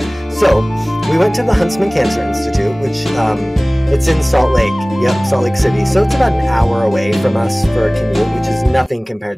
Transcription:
Already playing: D2
0.00 D3 A3 D4 F4 A4, snare
0.32 D4 F4 A4
0.36 C6
0.51 A1 A3 D4 F4 A4, kick
0.69 A5
0.83 D4 F4 A4 C6
1.02 D3 A3 D4 F4 A4 A5, snare
1.22 G#5
1.33 D4 F4 A4
1.40 G5
1.53 D2 D3 A3 D4 F4 A4 F5, kick
1.71 G5
1.83 D4 F4 A4
1.90 F5
2.04 D3 A3 D4 F4 A4, snare
2.35 D4 F4 A4
2.55 A1 A3 D4 F4 A4, kick
2.86 D4 F4 A4
3.05 D3 A3 D4 F4 A4, snare
3.36 D4 F4 A4
3.56 C2 C3 E3 G3 C4 E4 C5, kick
3.87 G3 C4 E4 C5
4.06 C3 E3 G3 C4 E4 C5, snare
4.37 G3 C4 E4 C5
4.42 C6
4.58 G2 G3 C4 E4 C5, kick
4.79 A5
4.90 G3 C4 E4 C5
4.96 C6
5.08 C3 E3 G3 C4 E4 C5 A5, snare
5.27 G5
5.39 G3 C4 E4 C5
5.44 G5
5.59 C2 C3 E3 G3 C4 E4 C5 G5, kick
5.77 G5
5.90 G3 C4 E4 C5
5.95 G5
6.10 C3 E3 G3 C4 E4 C5, snare
6.42 G3 C4 E4 C5
6.60 G2 G3 C4 E4 C5, kick
6.91 G3 C4 E4 C5
7.12 C3 E3 G3 C4 E4 C5, snare
7.43 G3 C4 E4 C5 G5
7.63 A1 A2 E3 G3 C4 E4 C5 D5, kick
7.94 G3 C4 E4 C5
8.13 A2 E3 G3 C4 E4 C5 G5, snare
8.46 G3 C4 E4 C5
8.65 E2 G3 C4 E4 C5, kick

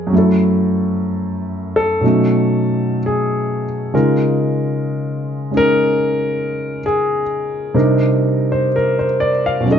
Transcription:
Already playing: F2 F3 G#3 D#4 G#4 G5
0.07 F#2 F#3
0.13 A3 E4
0.18 A4
1.76 A4
2.01 B2 F#3 C#4 D#4
2.06 A3
3.06 G#4
3.94 C#3 G#3 D#4 F4 A#4
5.51 G#3 C#4 D#4 G#4
5.57 A#4
6.86 G#4
7.74 C3 G3 D4 D#4 A#4
8.52 C5
8.76 A#4
8.99 C5
9.20 D5
9.46 F5
9.60 B2 F#3
9.66 C#4 D#4
9.71 A4 D#5

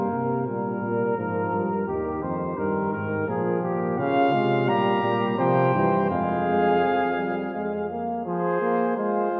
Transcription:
Already playing: A#3 A#4
0.11 C3
0.47 A#2 G3 A#4
0.82 A#2
1.17 G#2 F3
1.52 G2
1.87 D#2 D#3 G4
2.23 F2 C5
2.58 G2 D#3 A#4
2.92 G#2 A#4
3.28 A#2 F3 G#4
3.63 A#2 G4
3.98 C#3 F4 F5
4.32 C3 G#3
4.68 A#2 G3 G4 A#5
5.03 A#2 G3
5.38 C3 F3 C5 G5
5.75 G2 E3
6.10 F2 G#3 G#4 F5
6.47 G#3
6.83 F3
7.18 G3
7.55 G#3
7.91 A#3
8.26 F3 G#4 C5
8.62 A#3
8.97 G#3 F4 C5
9.32 G#3

